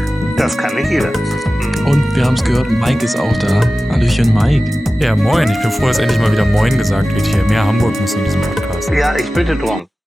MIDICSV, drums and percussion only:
0, 0, Header, 1, 3, 480
1, 0, Start_track
1, 0, Tempo, 618557
1, 1852, Time_signature, 4, 2, 24, 8
1, 7601, End_track
2, 0, Start_track
2, 0, Title_t, "Darbuka"
2, 51, Note_on_c, 9, 62, 52
2, 129, Note_off_c, 9, 62, 0
2, 293, Note_on_c, 9, 64, 91
2, 371, Note_off_c, 9, 64, 0
2, 536, Note_on_c, 9, 62, 32
2, 613, Note_off_c, 9, 62, 0
2, 777, Note_on_c, 9, 62, 61
2, 778, Note_on_c, 9, 63, 85
2, 780, Note_on_c, 9, 64, 86
2, 854, Note_off_c, 9, 62, 0
2, 856, Note_off_c, 9, 63, 0
2, 857, Note_off_c, 9, 64, 0
2, 1017, Note_on_c, 9, 63, 69
2, 1019, Note_on_c, 9, 62, 33
2, 1094, Note_off_c, 9, 63, 0
2, 1097, Note_off_c, 9, 62, 0
2, 1257, Note_on_c, 9, 63, 60
2, 1261, Note_on_c, 9, 62, 64
2, 1335, Note_off_c, 9, 63, 0
2, 1338, Note_off_c, 9, 62, 0
2, 1979, Note_on_c, 9, 62, 50
2, 2057, Note_off_c, 9, 62, 0
2, 2213, Note_on_c, 9, 64, 93
2, 2291, Note_off_c, 9, 64, 0
2, 2694, Note_on_c, 9, 63, 71
2, 2699, Note_on_c, 9, 62, 56
2, 2771, Note_off_c, 9, 63, 0
2, 2777, Note_off_c, 9, 62, 0
2, 3168, Note_on_c, 9, 63, 66
2, 3246, Note_off_c, 9, 63, 0
2, 3530, Note_on_c, 9, 63, 38
2, 3608, Note_off_c, 9, 63, 0
2, 3897, Note_on_c, 9, 62, 49
2, 3974, Note_off_c, 9, 62, 0
2, 4140, Note_on_c, 9, 64, 93
2, 4218, Note_off_c, 9, 64, 0
2, 4379, Note_on_c, 9, 62, 36
2, 4456, Note_off_c, 9, 62, 0
2, 4610, Note_on_c, 9, 62, 63
2, 4616, Note_on_c, 9, 63, 68
2, 4622, Note_on_c, 9, 64, 80
2, 4687, Note_off_c, 9, 62, 0
2, 4694, Note_off_c, 9, 63, 0
2, 4699, Note_off_c, 9, 64, 0
2, 4858, Note_on_c, 9, 63, 71
2, 4859, Note_on_c, 9, 62, 35
2, 4935, Note_off_c, 9, 63, 0
2, 4937, Note_off_c, 9, 62, 0
2, 5098, Note_on_c, 9, 62, 61
2, 5103, Note_on_c, 9, 63, 60
2, 5176, Note_off_c, 9, 62, 0
2, 5180, Note_off_c, 9, 63, 0
2, 5818, Note_on_c, 9, 62, 50
2, 5896, Note_off_c, 9, 62, 0
2, 6053, Note_on_c, 9, 64, 87
2, 6130, Note_off_c, 9, 64, 0
2, 6535, Note_on_c, 9, 62, 59
2, 6538, Note_on_c, 9, 63, 76
2, 6613, Note_off_c, 9, 62, 0
2, 6615, Note_off_c, 9, 63, 0
2, 7012, Note_on_c, 9, 63, 59
2, 7090, Note_off_c, 9, 63, 0
2, 7601, End_track
3, 0, Start_track
3, 0, Title_t, "Drums"
3, 55, Note_on_c, 9, 42, 43
3, 60, Note_on_c, 9, 82, 36
3, 132, Note_off_c, 9, 42, 0
3, 138, Note_off_c, 9, 82, 0
3, 168, Note_on_c, 9, 64, 74
3, 246, Note_off_c, 9, 64, 0
3, 297, Note_on_c, 9, 42, 32
3, 303, Note_on_c, 9, 82, 75
3, 375, Note_off_c, 9, 42, 0
3, 380, Note_off_c, 9, 82, 0
3, 408, Note_on_c, 9, 42, 61
3, 414, Note_on_c, 9, 82, 57
3, 486, Note_off_c, 9, 42, 0
3, 491, Note_off_c, 9, 82, 0
3, 536, Note_on_c, 9, 42, 47
3, 541, Note_on_c, 9, 82, 34
3, 613, Note_off_c, 9, 42, 0
3, 619, Note_off_c, 9, 82, 0
3, 774, Note_on_c, 9, 64, 76
3, 779, Note_on_c, 9, 82, 71
3, 851, Note_off_c, 9, 64, 0
3, 857, Note_off_c, 9, 82, 0
3, 888, Note_on_c, 9, 37, 76
3, 888, Note_on_c, 9, 42, 64
3, 893, Note_on_c, 9, 82, 62
3, 966, Note_off_c, 9, 37, 0
3, 966, Note_off_c, 9, 42, 0
3, 971, Note_off_c, 9, 82, 0
3, 1016, Note_on_c, 9, 42, 45
3, 1022, Note_on_c, 9, 82, 35
3, 1094, Note_off_c, 9, 42, 0
3, 1099, Note_off_c, 9, 82, 0
3, 1131, Note_on_c, 9, 36, 104
3, 1208, Note_off_c, 9, 36, 0
3, 1256, Note_on_c, 9, 42, 32
3, 1261, Note_on_c, 9, 82, 78
3, 1334, Note_off_c, 9, 42, 0
3, 1339, Note_off_c, 9, 82, 0
3, 1369, Note_on_c, 9, 42, 66
3, 1369, Note_on_c, 9, 64, 75
3, 1374, Note_on_c, 9, 82, 53
3, 1446, Note_off_c, 9, 42, 0
3, 1446, Note_off_c, 9, 64, 0
3, 1452, Note_off_c, 9, 82, 0
3, 1497, Note_on_c, 9, 42, 46
3, 1503, Note_on_c, 9, 82, 34
3, 1575, Note_off_c, 9, 42, 0
3, 1580, Note_off_c, 9, 82, 0
3, 1740, Note_on_c, 9, 82, 67
3, 1817, Note_off_c, 9, 82, 0
3, 1850, Note_on_c, 9, 36, 112
3, 1850, Note_on_c, 9, 42, 64
3, 1855, Note_on_c, 9, 82, 58
3, 1927, Note_off_c, 9, 36, 0
3, 1927, Note_off_c, 9, 42, 0
3, 1933, Note_off_c, 9, 82, 0
3, 1980, Note_on_c, 9, 42, 43
3, 1980, Note_on_c, 9, 64, 74
3, 1986, Note_on_c, 9, 82, 36
3, 2058, Note_off_c, 9, 42, 0
3, 2058, Note_off_c, 9, 64, 0
3, 2064, Note_off_c, 9, 82, 0
3, 2217, Note_on_c, 9, 42, 30
3, 2223, Note_on_c, 9, 82, 71
3, 2295, Note_off_c, 9, 42, 0
3, 2300, Note_off_c, 9, 82, 0
3, 2331, Note_on_c, 9, 42, 63
3, 2336, Note_on_c, 9, 82, 53
3, 2409, Note_off_c, 9, 42, 0
3, 2414, Note_off_c, 9, 82, 0
3, 2457, Note_on_c, 9, 42, 44
3, 2462, Note_on_c, 9, 82, 37
3, 2535, Note_off_c, 9, 42, 0
3, 2540, Note_off_c, 9, 82, 0
3, 2568, Note_on_c, 9, 64, 72
3, 2646, Note_off_c, 9, 64, 0
3, 2702, Note_on_c, 9, 82, 74
3, 2780, Note_off_c, 9, 82, 0
3, 2810, Note_on_c, 9, 36, 66
3, 2810, Note_on_c, 9, 37, 74
3, 2810, Note_on_c, 9, 42, 64
3, 2815, Note_on_c, 9, 82, 62
3, 2887, Note_off_c, 9, 37, 0
3, 2887, Note_off_c, 9, 42, 0
3, 2888, Note_off_c, 9, 36, 0
3, 2893, Note_off_c, 9, 82, 0
3, 2938, Note_on_c, 9, 42, 42
3, 2943, Note_on_c, 9, 82, 35
3, 3015, Note_off_c, 9, 42, 0
3, 3021, Note_off_c, 9, 82, 0
3, 3050, Note_on_c, 9, 36, 114
3, 3128, Note_off_c, 9, 36, 0
3, 3179, Note_on_c, 9, 42, 31
3, 3179, Note_on_c, 9, 64, 82
3, 3184, Note_on_c, 9, 82, 72
3, 3256, Note_off_c, 9, 42, 0
3, 3256, Note_off_c, 9, 64, 0
3, 3262, Note_off_c, 9, 82, 0
3, 3291, Note_on_c, 9, 42, 59
3, 3297, Note_on_c, 9, 82, 56
3, 3369, Note_off_c, 9, 42, 0
3, 3374, Note_off_c, 9, 82, 0
3, 3416, Note_on_c, 9, 42, 42
3, 3419, Note_on_c, 9, 36, 117
3, 3422, Note_on_c, 9, 82, 34
3, 3494, Note_off_c, 9, 42, 0
3, 3496, Note_off_c, 9, 36, 0
3, 3499, Note_off_c, 9, 82, 0
3, 3662, Note_on_c, 9, 82, 66
3, 3740, Note_off_c, 9, 82, 0
3, 3770, Note_on_c, 9, 42, 64
3, 3771, Note_on_c, 9, 36, 109
3, 3776, Note_on_c, 9, 82, 57
3, 3848, Note_off_c, 9, 42, 0
3, 3849, Note_off_c, 9, 36, 0
3, 3853, Note_off_c, 9, 82, 0
3, 3896, Note_on_c, 9, 42, 43
3, 3901, Note_on_c, 9, 82, 34
3, 3973, Note_off_c, 9, 42, 0
3, 3979, Note_off_c, 9, 82, 0
3, 4137, Note_on_c, 9, 42, 30
3, 4142, Note_on_c, 9, 82, 67
3, 4214, Note_off_c, 9, 42, 0
3, 4220, Note_off_c, 9, 82, 0
3, 4246, Note_on_c, 9, 42, 63
3, 4246, Note_on_c, 9, 64, 72
3, 4251, Note_on_c, 9, 82, 55
3, 4324, Note_off_c, 9, 42, 0
3, 4324, Note_off_c, 9, 64, 0
3, 4329, Note_off_c, 9, 82, 0
3, 4375, Note_on_c, 9, 42, 43
3, 4380, Note_on_c, 9, 82, 36
3, 4452, Note_off_c, 9, 42, 0
3, 4458, Note_off_c, 9, 82, 0
3, 4619, Note_on_c, 9, 82, 73
3, 4696, Note_off_c, 9, 82, 0
3, 4727, Note_on_c, 9, 37, 76
3, 4727, Note_on_c, 9, 42, 64
3, 4732, Note_on_c, 9, 82, 58
3, 4804, Note_off_c, 9, 37, 0
3, 4804, Note_off_c, 9, 42, 0
3, 4810, Note_off_c, 9, 82, 0
3, 4856, Note_on_c, 9, 42, 43
3, 4856, Note_on_c, 9, 64, 78
3, 4862, Note_on_c, 9, 82, 35
3, 4934, Note_off_c, 9, 42, 0
3, 4934, Note_off_c, 9, 64, 0
3, 4939, Note_off_c, 9, 82, 0
3, 4971, Note_on_c, 9, 36, 106
3, 5049, Note_off_c, 9, 36, 0
3, 5095, Note_on_c, 9, 42, 31
3, 5101, Note_on_c, 9, 82, 70
3, 5173, Note_off_c, 9, 42, 0
3, 5178, Note_off_c, 9, 82, 0
3, 5206, Note_on_c, 9, 42, 64
3, 5212, Note_on_c, 9, 82, 56
3, 5284, Note_off_c, 9, 42, 0
3, 5289, Note_off_c, 9, 82, 0
3, 5332, Note_on_c, 9, 42, 42
3, 5338, Note_on_c, 9, 82, 34
3, 5410, Note_off_c, 9, 42, 0
3, 5416, Note_off_c, 9, 82, 0
3, 5443, Note_on_c, 9, 64, 79
3, 5521, Note_off_c, 9, 64, 0
3, 5578, Note_on_c, 9, 82, 65
3, 5656, Note_off_c, 9, 82, 0
3, 5685, Note_on_c, 9, 42, 67
3, 5691, Note_on_c, 9, 36, 112
3, 5691, Note_on_c, 9, 82, 54
3, 5763, Note_off_c, 9, 42, 0
3, 5768, Note_off_c, 9, 82, 0
3, 5769, Note_off_c, 9, 36, 0
3, 5811, Note_on_c, 9, 42, 45
3, 5816, Note_on_c, 9, 82, 34
3, 5888, Note_off_c, 9, 42, 0
3, 5894, Note_off_c, 9, 82, 0
3, 6053, Note_on_c, 9, 42, 31
3, 6053, Note_on_c, 9, 64, 83
3, 6059, Note_on_c, 9, 82, 68
3, 6131, Note_off_c, 9, 42, 0
3, 6131, Note_off_c, 9, 64, 0
3, 6136, Note_off_c, 9, 82, 0
3, 6166, Note_on_c, 9, 42, 63
3, 6172, Note_on_c, 9, 82, 54
3, 6244, Note_off_c, 9, 42, 0
3, 6250, Note_off_c, 9, 82, 0
3, 6295, Note_on_c, 9, 42, 45
3, 6301, Note_on_c, 9, 82, 33
3, 6373, Note_off_c, 9, 42, 0
3, 6378, Note_off_c, 9, 82, 0
3, 6542, Note_on_c, 9, 82, 63
3, 6620, Note_off_c, 9, 82, 0
3, 6649, Note_on_c, 9, 36, 59
3, 6650, Note_on_c, 9, 37, 79
3, 6650, Note_on_c, 9, 42, 65
3, 6650, Note_on_c, 9, 64, 84
3, 6655, Note_on_c, 9, 82, 54
3, 6727, Note_off_c, 9, 36, 0
3, 6728, Note_off_c, 9, 37, 0
3, 6728, Note_off_c, 9, 42, 0
3, 6728, Note_off_c, 9, 64, 0
3, 6733, Note_off_c, 9, 82, 0
3, 6775, Note_on_c, 9, 42, 46
3, 6781, Note_on_c, 9, 82, 35
3, 6853, Note_off_c, 9, 42, 0
3, 6858, Note_off_c, 9, 82, 0
3, 6888, Note_on_c, 9, 36, 109
3, 6966, Note_off_c, 9, 36, 0
3, 7016, Note_on_c, 9, 42, 31
3, 7021, Note_on_c, 9, 82, 70
3, 7093, Note_off_c, 9, 42, 0
3, 7099, Note_off_c, 9, 82, 0
3, 7128, Note_on_c, 9, 42, 68
3, 7134, Note_on_c, 9, 82, 54
3, 7206, Note_off_c, 9, 42, 0
3, 7211, Note_off_c, 9, 82, 0
3, 7256, Note_on_c, 9, 36, 101
3, 7257, Note_on_c, 9, 42, 45
3, 7257, Note_on_c, 9, 64, 77
3, 7262, Note_on_c, 9, 82, 33
3, 7333, Note_off_c, 9, 36, 0
3, 7335, Note_off_c, 9, 42, 0
3, 7335, Note_off_c, 9, 64, 0
3, 7340, Note_off_c, 9, 82, 0
3, 7500, Note_on_c, 9, 82, 67
3, 7577, Note_off_c, 9, 82, 0
3, 7601, End_track
0, 0, End_of_file